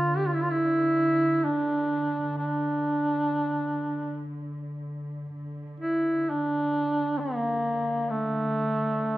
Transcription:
Already playing: D3 F4
0.17 G4
0.27 F4
0.34 E4
0.42 F4
0.51 E4
1.44 D4
2.38 D4
5.34 D3
5.80 E4
6.29 D4
7.20 A#3
8.10 A3

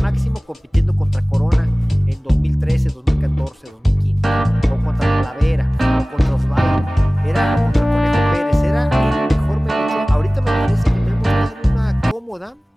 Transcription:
Already playing: C2
0.36 closed hi-hat
0.55 closed hi-hat
0.74 G1, kick, closed hi-hat
1.13 closed hi-hat
1.33 A1, closed hi-hat
1.52 A#1, kick, cross-stick, closed hi-hat
1.90 G1, closed hi-hat
2.12 closed hi-hat
2.30 D2, kick, closed hi-hat
2.69 C2, closed hi-hat
2.89 closed hi-hat
3.07 D2, kick, cross-stick, closed hi-hat
3.47 closed hi-hat
3.65 closed hi-hat
3.85 G1, kick, closed hi-hat
4.24 A#3 D4 G4, closed hi-hat
4.45 A1, closed hi-hat
4.63 A#1, kick, cross-stick, closed hi-hat
5.01 G1 A#3 D4 G4, closed hi-hat
5.23 closed hi-hat
5.41 C2, kick, closed hi-hat
5.79 A#1 C4 D#4 G4, closed hi-hat
6.00 closed hi-hat
6.19 C2, kick, snare
6.57 F#1 C4 D#4 G4, mid tom
6.78 floor tom
6.97 G1, kick, closed hi-hat
7.35 A#3 D4 G4, closed hi-hat
7.57 A1, closed hi-hat
7.74 A#1 D4, kick, cross-stick, closed hi-hat
8.13 G1 A#3 D4 G4, closed hi-hat
8.35 closed hi-hat
8.53 D2, kick, closed hi-hat
8.91 C2 A3 C4 D4 F#4, closed hi-hat
9.11 A3 D4 F#4, closed hi-hat
9.30 D2, kick, cross-stick, closed hi-hat
9.69 A3 D4 F#4, closed hi-hat
9.88 A3 D4 F#4, closed hi-hat
10.08 G1, kick, closed hi-hat
10.47 A#3 D4 G4, closed hi-hat
10.68 A1, closed hi-hat
10.85 A#1, kick, cross-stick, closed hi-hat
11.24 G1 A#3 D4 G4, closed hi-hat
11.46 closed hi-hat
11.64 C2, kick, closed hi-hat
12.03 A#1 C4 D#4 G4, closed hi-hat

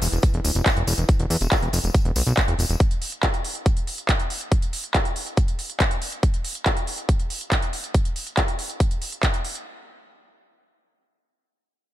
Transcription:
0.02 E1, open hi-hat, tambourine
0.12 E1, closed hi-hat, tambourine
0.22 kick, closed hi-hat, tambourine
0.34 E1, closed hi-hat
0.44 D1, open hi-hat, tambourine
0.55 E1, closed hi-hat, tambourine
0.66 kick, clap, closed hi-hat, tambourine
0.77 E1, closed hi-hat
0.87 E1, open hi-hat, tambourine
0.98 E1, closed hi-hat, tambourine
1.09 kick, closed hi-hat, tambourine
1.19 E1, closed hi-hat
1.30 E2, open hi-hat, tambourine
1.41 E1, closed hi-hat, tambourine
1.52 kick, clap, closed hi-hat, tambourine
1.62 E1, closed hi-hat
1.73 F1, open hi-hat, tambourine
1.84 E1, closed hi-hat, tambourine
1.94 kick, closed hi-hat, tambourine
2.05 E1, closed hi-hat
2.16 B1, open hi-hat, tambourine
2.26 B1, closed hi-hat, tambourine
2.37 kick, clap, closed hi-hat
2.48 E1, closed hi-hat
2.59 E1, open hi-hat, tambourine
2.69 E1, closed hi-hat, tambourine
2.80 kick, closed hi-hat
2.91 closed hi-hat
3.02 open hi-hat
3.12 closed hi-hat
3.23 kick, clap, closed hi-hat
3.34 closed hi-hat
3.44 open hi-hat
3.55 closed hi-hat
3.66 kick, closed hi-hat
3.77 closed hi-hat
3.87 open hi-hat
3.98 closed hi-hat
4.09 kick, clap, closed hi-hat
4.19 closed hi-hat
4.30 open hi-hat
4.41 closed hi-hat
4.52 kick, closed hi-hat
4.62 closed hi-hat
4.73 open hi-hat
4.84 closed hi-hat
4.94 kick, clap, closed hi-hat
5.05 closed hi-hat
5.16 open hi-hat
5.27 closed hi-hat
5.37 kick, closed hi-hat
5.48 closed hi-hat
5.59 open hi-hat
5.70 closed hi-hat
5.80 kick, clap, closed hi-hat
5.91 closed hi-hat
6.02 open hi-hat
6.12 closed hi-hat
6.23 kick, closed hi-hat
6.34 closed hi-hat
6.44 open hi-hat
6.55 closed hi-hat
6.66 kick, clap, closed hi-hat
6.77 closed hi-hat
6.87 open hi-hat
6.98 closed hi-hat
7.09 kick, closed hi-hat
7.20 closed hi-hat
7.30 open hi-hat
7.41 closed hi-hat
7.52 kick, clap, closed hi-hat
7.62 closed hi-hat
7.73 open hi-hat
7.84 closed hi-hat
7.94 kick, closed hi-hat
8.05 closed hi-hat
8.16 open hi-hat
8.27 closed hi-hat
8.37 kick, clap, closed hi-hat
8.48 closed hi-hat
8.59 open hi-hat
8.70 closed hi-hat
8.80 kick, closed hi-hat
8.91 closed hi-hat
9.02 open hi-hat
9.12 closed hi-hat
9.23 kick, clap, closed hi-hat
9.34 closed hi-hat
9.44 open hi-hat
9.55 closed hi-hat

